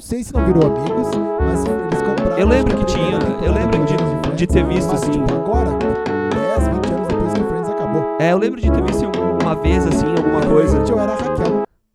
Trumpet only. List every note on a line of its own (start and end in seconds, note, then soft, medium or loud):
0.37 0.51 C#4 medium
0.49 0.65 D#4 medium
0.63 0.89 E4 medium
0.90 1.03 E4 medium
1.03 1.13 E4 medium
1.13 1.40 E4 medium
1.38 1.56 F#4 medium
1.55 1.68 E4 medium
1.67 1.92 F#4 medium
1.93 2.20 F#4 medium
2.18 2.44 A4 medium
2.46 2.62 D#4 medium
2.60 2.72 E4 medium
2.70 2.96 G#4 medium
2.98 3.11 G#4 medium
3.12 3.25 F#4 medium
3.24 3.49 E4 medium
3.49 4.26 E4 medium
4.53 4.67 C#4 medium
4.65 4.77 D#4 medium
4.76 5.00 E4 medium
5.00 5.17 E4 medium
5.17 5.28 E4 medium
5.29 5.55 E4 medium
5.53 5.69 F#4 medium
5.68 5.81 E4 medium
5.80 6.06 F#4 medium
6.07 6.34 F#4 medium
6.32 6.59 A4 medium
6.57 6.74 C4 medium
6.73 6.87 D#4 medium
6.86 7.09 E4 medium
7.07 7.27 D#4 medium
7.07 7.12 G#4 medium
7.26 7.36 E4 medium
7.38 7.65 F#4 medium
7.64 8.40 E4 medium
8.67 8.84 C#4 medium
8.82 8.95 D#4 medium
8.94 9.19 E4 medium
9.19 9.33 E4 medium
9.33 9.43 E4 medium
9.46 9.73 E4 medium
9.71 9.87 F#4 medium
9.86 9.97 E4 soft
9.96 10.20 F#4 medium
10.21 10.48 F#4 medium
10.46 10.72 A4 medium
10.71 10.87 D#4 medium
10.86 10.96 E4 medium
10.97 11.20 G#4 medium
11.23 11.36 G#4 medium
11.37 11.50 F#4 medium
11.49 11.65 E4 medium